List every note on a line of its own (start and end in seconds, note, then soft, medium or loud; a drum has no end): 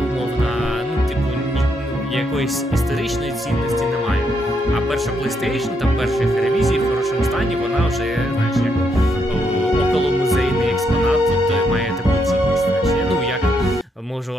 0.00 2.67 E4 medium
0.00 1.16 F#4 medium
0.00 2.68 C#5 soft
0.00 1.16 F#5 medium
0.18 0.26 C#3 soft
0.18 0.26 G#3 soft
0.37 0.45 C#2 medium
0.37 0.46 C#3 medium
0.37 0.56 C#4 soft
0.37 taiko medium
0.56 0.65 C#3 soft
0.56 0.64 B3 soft
0.96 1.04 C#3 soft
0.96 1.14 C#4 soft
0.96 taiko medium
1.15 1.23 C#2 soft
1.15 1.23 C#3 soft
1.15 1.23 B3 soft
1.15 1.92 E4 medium
1.15 1.92 E5 medium
1.35 1.43 C#3 soft
1.35 1.43 C#4 soft
1.54 1.62 C#2 medium
1.54 1.62 C#3 medium
1.54 1.73 C#4 medium
1.54 taiko medium
1.92 2.02 C#2 soft
1.92 2.02 C#3 soft
1.92 2.70 C#4 medium
1.92 2.01 C#4 soft
1.92 2.72 C#5 soft
2.13 2.21 C#3 medium
2.13 2.31 C#4 medium
2.33 2.41 C#2 soft
2.33 2.41 C#3 soft
2.33 2.41 B3 soft
2.52 2.60 C#3 soft
2.52 2.60 C#4 soft
2.70 2.79 A#1 soft
2.70 2.80 A#2 medium
2.70 2.89 C#4 medium
2.70 3.32 F4 medium
2.70 5.82 F4 medium
2.70 5.79 C#5 soft
2.70 3.48 F5 soft
2.70 taiko medium
2.91 2.99 A#2 soft
2.91 2.99 C4 soft
3.11 3.18 A#1 soft
3.11 3.19 A#2 soft
3.11 3.19 C#4 soft
3.30 3.38 A#2 soft
3.30 3.38 A#3 soft
3.49 3.57 A#1 medium
3.49 3.58 A#2 medium
3.49 3.68 C#4 medium
3.49 4.06 A#4 medium
3.49 4.08 A#5 medium
3.49 taiko medium
3.69 3.77 A#2 soft
3.69 3.77 C4 soft
4.07 4.15 A#2 medium
4.07 4.26 C#4 medium
4.07 5.05 G#4 medium
4.07 5.05 G#5 medium
4.07 taiko medium
4.27 4.35 A#1 soft
4.27 4.35 A#2 soft
4.27 4.35 C4 soft
4.46 4.54 A#2 soft
4.46 4.55 C#4 soft
4.66 4.74 A#1 medium
4.66 4.74 A#2 medium
4.66 4.84 C#4 medium
4.66 taiko medium
5.04 5.13 A#1 soft
5.04 5.13 A#2 soft
5.04 5.13 C#4 soft
5.04 5.64 G4 medium
5.04 5.62 G5 medium
5.25 5.33 A#2 medium
5.25 5.43 C#4 medium
5.44 5.52 A#1 soft
5.44 5.51 A#2 soft
5.44 5.52 C4 soft
5.62 5.72 A#2 soft
5.62 5.71 C#4 soft
5.62 5.84 F4 medium
5.62 5.82 F5 medium
5.82 5.90 A#1 medium
5.82 5.91 A#2 medium
5.82 6.01 C#4 medium
5.82 8.91 F4 medium
5.82 7.36 G4 medium
5.82 8.91 C#5 medium
5.82 7.36 G5 medium
5.82 taiko medium
6.02 6.10 A#2 soft
6.02 6.11 C4 soft
6.21 6.29 A#1 soft
6.21 6.30 A#2 soft
6.21 6.30 C#4 soft
6.41 6.49 A#2 soft
6.41 6.50 A#3 soft
6.60 6.68 A#1 medium
6.60 6.69 A#2 medium
6.60 6.79 C#4 medium
6.60 taiko medium
6.80 6.88 A#2 soft
6.80 6.88 C4 soft
7.19 7.26 A#2 medium
7.19 7.37 C#4 medium
7.19 taiko medium
7.38 7.46 A#1 soft
7.38 7.46 A#2 soft
7.38 7.47 C4 soft
7.38 8.15 F4 medium
7.38 8.15 F5 medium
7.58 7.66 A#2 soft
7.58 7.66 C#4 soft
7.77 7.86 A#1 medium
7.77 7.86 A#2 medium
7.77 7.96 C#4 medium
7.77 taiko medium
8.15 8.24 A#1 soft
8.15 8.24 A#2 soft
8.15 8.94 C#4 medium
8.15 8.25 C#4 medium
8.15 8.93 C#5 medium
8.15 taiko mid medium
8.36 8.44 A#2 medium
8.36 8.54 C#4 medium
8.36 taiko low-mid medium
8.55 8.63 A#1 soft
8.55 8.64 A#2 soft
8.55 8.63 C4 medium
8.55 taiko high medium
8.76 8.84 A#2 medium
8.76 8.83 C#4 medium
8.76 taiko low medium
8.95 9.03 F#1 medium
8.95 9.03 F#2 medium
8.95 9.13 C#4 medium
8.95 10.48 F#4 medium
8.95 12.06 A#4 medium
8.95 12.02 F#5 medium
8.95 10.51 F#5 medium
8.95 taiko medium
9.14 9.23 F#2 soft
9.14 9.22 B3 soft
9.34 9.42 F#1 soft
9.34 9.42 F#2 soft
9.34 9.42 C#4 soft
9.53 9.61 F#2 soft
9.53 9.61 A#3 soft
9.72 9.81 F#1 medium
9.72 9.81 F#2 medium
9.72 9.91 C#4 medium
9.72 taiko medium
9.92 10.00 F#2 soft
9.92 10.00 B3 soft
10.31 10.39 F#2 medium
10.31 10.49 C#4 medium
10.31 taiko medium
10.50 10.58 F#1 medium
10.50 10.58 F#2 soft
10.50 10.58 B3 medium
10.50 11.89 A#4 loud
10.50 12.07 A#5 medium
10.70 10.78 F#2 soft
10.70 10.78 C#4 medium
10.89 10.98 F#1 medium
10.89 10.98 F#2 medium
10.89 11.08 C#4 medium
10.89 taiko medium
11.28 11.36 F#1 soft
11.28 11.37 F#2 soft
11.28 11.37 C#4 medium
11.48 11.56 F#2 medium
11.48 11.66 C#4 medium
11.67 11.75 F#1 medium
11.67 11.76 F#2 medium
11.67 11.76 B3 medium
11.88 11.96 F#2 medium
11.88 11.96 C#4 medium
12.06 12.14 F#1 medium
12.06 12.14 F#2 medium
12.06 12.25 C#4 medium
12.06 13.81 A#4 medium
12.06 12.82 C#5 loud
12.06 13.81 F#5 medium
12.06 12.83 C#6 medium
12.06 taiko loud
12.27 12.34 F#2 medium
12.27 12.35 B3 soft
12.44 12.52 F#1 medium
12.44 12.54 F#2 medium
12.44 12.54 C#4 medium
12.65 12.73 F#2 soft
12.65 12.73 A#3 soft
12.82 12.92 F#1 medium
12.82 12.93 F#2 medium
12.82 13.03 C#4 medium
12.82 13.42 A#4 loud
12.82 13.42 A#5 medium
12.82 taiko medium
13.05 13.12 F#2 medium
13.05 13.12 B3 soft
13.42 13.50 F#2 medium
13.42 13.61 C#4 medium
13.42 13.62 G#4 medium
13.42 13.62 G#5 medium
13.42 taiko medium
13.62 13.70 F#1 medium
13.62 13.70 F#2 medium
13.62 13.70 B3 medium
13.62 13.81 F#4 loud
13.62 13.81 F#5 medium